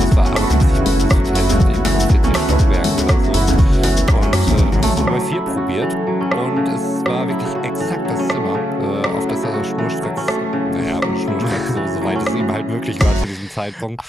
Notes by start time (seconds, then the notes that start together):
Already playing: C#3 E3 A3 B3 E4 F#4
0.00 muted conga, high conga, shekere
0.11 F#1 F#3, kick, shekere
0.25 C#4, muted conga, djembe tone, shekere
0.36 A3 B3 E4 F#4, cross-stick, open hi-hat
0.50 C#2, mid tom, djembe tone, djembe bass, low conga, shekere
0.60 C#3, kick, muted conga, shekere
0.75 low conga, shekere
0.86 F#1, open hi-hat, muted conga, high conga, djembe tone
1.00 shekere
1.10 F#1 F#3 B3 E4 F#4, kick, cross-stick, muted conga, djembe tone, low conga, shekere
1.25 shekere
1.35 E4, open hi-hat
1.49 C#3, mid tom, muted conga, djembe tone, high conga, djembe bass, shekere
1.60 F#4, kick, shekere
1.74 muted conga, djembe tone, high conga, shekere
1.85 E3, open hi-hat, djembe slap
1.99 muted conga, high conga, shekere
2.09 F#3, kick, djembe tone, shekere
2.23 B1 C#4, mid tom, muted conga, shekere
2.34 A3 B3 E4 F#4, cross-stick, open hi-hat, djembe slap, djembe tone
2.48 C#2, djembe slap, djembe bass, shekere
2.59 C#3, kick, muted conga, shekere
2.74 djembe tone, shekere
2.84 open hi-hat, muted conga, high conga, low conga
2.98 djembe slap, djembe tone, shekere
3.08 F#3 B3 E4 F#4, kick, cross-stick, muted conga, low conga, shekere
3.24 shekere
3.34 F#1 E4, open hi-hat, djembe tone
3.47 C#3, mid tom, muted conga, high conga, low conga, djembe bass, shekere
3.58 F#4, kick, djembe tone, shekere
3.72 muted conga, high conga, shekere
3.83 E3, open hi-hat, djembe slap
3.97 muted conga, high conga, djembe tone, shekere
4.08 F#3, kick, cross-stick, high tom, djembe slap, shekere
4.22 C#4, high tom, muted conga, djembe tone, shekere
4.33 F#2 F#3, cross-stick, open hi-hat
4.47 A1, mid tom, djembe bass, low conga, shekere
4.58 F#3, kick, mid tom, djembe tone, shekere
4.72 F#3, low conga, shekere
4.82 A3, mid tom, open hi-hat, muted conga, high conga, djembe tone
4.97 C#2 A3, mid tom, shekere
5.07 F#3 A3 C#4 E4 F#4 A4, cross-stick
5.32 E4
5.47 C#3
5.57 F#4
5.82 E3
6.07 F#3
6.21 C#4
6.31 A3 E4 F#4, cross-stick
6.56 C#3
7.06 F#3 A3 E4 F#4, cross-stick
7.30 E4
7.44 C#3
7.55 F#4
7.80 E3
8.05 F#3
8.19 C#4
8.30 A3 E4 F#4, cross-stick
8.54 C#3
9.04 F#3 A3 E4 F#4, cross-stick
9.29 E4
9.43 C#3
9.54 F#4
9.78 E3
10.03 F#3
10.17 C#4
10.28 A3 E4 F#4, cross-stick
10.53 C#3
11.02 F#3 A3 E4 F#4, cross-stick
11.27 E4
11.41 C#3
11.52 F#4
11.77 E3
12.01 F#3
12.15 C#4
12.26 A3 C#4 E4 F#4, cross-stick
12.40 E3
13.01 F#1 F#3 A3 C#4 E4 F#4 A4, kick, cross-stick, crash, muted conga, low conga, shekere
13.15 high conga, shekere